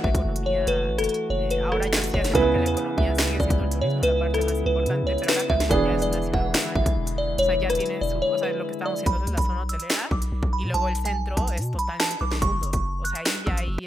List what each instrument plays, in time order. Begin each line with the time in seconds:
Already playing: pipe organ E3 A3 F#4
0.04 808-style bass A1, synth bell E5, kick
0.15 808-style bass C#2, kick, closed hi-hat
0.25 808-style bass F#1
0.36 closed hi-hat
0.46 synth bell C#5
0.67 808-style bass F#1, synth bell B4, closed hi-hat
0.88 808-style bass A1
0.98 808-style bass F#1, synth bell A4, cross-stick, closed hi-hat
1.04 closed hi-hat
1.09 closed hi-hat
1.14 closed hi-hat
1.30 808-style bass F#1, synth bell C#5
1.50 synth bell B4, closed hi-hat
1.72 synth bell A4, cross-stick
1.83 closed hi-hat
1.93 finger snap, snare
2.04 closed hi-hat
2.14 808-style bass F#1, synth bell C#5, kick
2.24 snare, closed hi-hat
2.33 808-style bass C#2, felt piano C#3 B3 E4 B4, pipe organ C#3 B3 E4, synth bell B4, kick, closed hi-hat
2.56 808-style bass E2
2.66 synth bell B4, closed hi-hat
2.77 closed hi-hat
2.98 808-style bass C#2, synth bell E5, kick
3.18 finger snap, snare, closed hi-hat
3.29 808-style bass D2
3.40 808-style bass C#2, synth bell D5, kick
3.50 808-style bass C#2, kick, closed hi-hat
3.61 808-style bass C#2
3.71 closed hi-hat
3.81 808-style bass C#3, synth bell C#5
4.03 808-style bass C#2, synth bell B4, closed hi-hat
4.34 synth bell A4, cross-stick, closed hi-hat
4.41 closed hi-hat
4.48 closed hi-hat
4.66 808-style bass C#2, synth bell B4
4.86 808-style bass C#3, closed hi-hat
5.03 808-style bass C#2
5.07 synth bell C#5
5.18 closed hi-hat
5.24 closed hi-hat
5.28 synth bell B4, finger snap, snare, closed hi-hat
5.34 closed hi-hat
5.39 closed hi-hat
5.50 808-style bass C#2, synth bell E5, kick
5.60 snare, closed hi-hat
5.69 808-style bass E1, pipe organ D3 G#3 E4, felt piano E3 B3 D4 G#4, synth bell D5, kick, closed hi-hat
5.92 808-style bass E1
6.02 synth bell D5, closed hi-hat
6.13 closed hi-hat
6.34 808-style bass E1, synth bell F#5, kick
6.54 finger snap, snare, closed hi-hat
6.75 808-style bass G#1, synth bell E5, kick
6.86 808-style bass B1, kick, closed hi-hat
6.97 808-style bass E1
7.07 closed hi-hat
7.18 synth bell D5
7.38 808-style bass E1, synth bell C#5, closed hi-hat
7.59 808-style bass G#1
7.69 808-style bass E1, synth bell B4, cross-stick, closed hi-hat
7.75 closed hi-hat
7.80 closed hi-hat
7.86 closed hi-hat
8.01 808-style bass E1, synth bell D5
8.22 synth bell C#5
8.43 synth bell B4
8.86 synth bell D5
9.06 808-style bass B1, synth bell B5, kick, closed hi-hat
9.27 808-style bass D2, closed hi-hat
9.37 808-style bass B1, synth bell B5, kick, closed hi-hat
9.69 synth bell E6, closed hi-hat
9.80 closed hi-hat
9.90 finger snap, snare, closed hi-hat
10.11 808-style bass B1, synth bell D6, kick
10.22 closed hi-hat
10.32 808-style bass B1
10.43 808-style bass B1, kick
10.53 synth bell B5
10.64 808-style bass B2
10.74 808-style bass B1, synth bell A5, closed hi-hat
10.95 closed hi-hat
11.05 synth bell G#5, closed hi-hat
11.37 808-style bass B1, synth bell A5, kick, closed hi-hat
11.47 closed hi-hat
11.57 808-style bass B2, closed hi-hat
11.74 808-style bass B1
11.79 synth bell B5, closed hi-hat
12.00 synth bell A5, finger snap, snare
12.11 closed hi-hat
12.21 808-style bass B1, synth bell D6
12.31 snare
12.42 808-style bass F#1, synth bell C#6, kick, closed hi-hat
12.63 808-style bass F#1, closed hi-hat
12.73 808-style bass F#1, synth bell C#6, kick, closed hi-hat
13.04 synth bell F#6, closed hi-hat
13.15 closed hi-hat
13.25 finger snap, snare, closed hi-hat
13.46 808-style bass A1, synth bell E6, kick
13.57 closed hi-hat
13.68 808-style bass F#1